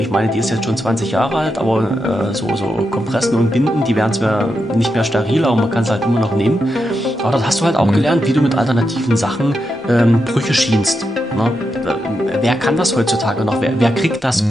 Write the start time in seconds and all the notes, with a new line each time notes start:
0.14 G4
0.29 E4
0.43 G3
0.58 G3
0.73 C3
0.87 A#3
1.02 G3
1.17 C4
1.31 G4
1.46 E4
1.61 G3
1.76 G3
1.90 C3
2.05 A#3
2.20 G3
2.34 C4
2.49 G4
2.64 E4
2.78 G3
2.93 G3
3.08 C3
3.23 A#3
3.37 G3
3.52 C4
3.67 G4
3.82 E4
3.96 G3
4.11 G3
4.26 C3
4.40 A#3
4.55 G3
4.70 C4
4.85 G4
4.99 E4
5.14 G3
5.29 G3
5.43 C3
5.58 A#3
5.72 G3
5.87 C4
6.02 G4
6.17 E4
6.31 G3
6.46 G3
6.61 C3
6.75 A#3
6.90 G3
7.05 C4
7.19 G4
7.34 E4
7.49 G3
7.64 G3
7.78 C3
7.93 A#3
8.08 C4
8.22 G3
8.37 C3
8.52 C3
8.67 C3
8.81 E3
8.96 C3
9.11 A#3
9.25 G3
9.40 C4
9.55 G4
9.69 E4
9.84 G3
9.99 C4
10.14 C3
10.28 A#3
10.43 G3
10.58 C4
10.72 G4
10.87 E4
11.02 G3
11.16 C4
11.31 C3
11.46 A#3
11.61 G3
11.75 C4
11.90 G4
12.05 E4
12.20 G3
12.34 C4
12.49 C3
12.64 A#3
12.78 G3
12.93 C4
13.07 G4
13.22 E4
13.37 G3
13.52 C4
13.66 C3
13.81 A#3
13.96 G3
14.11 C4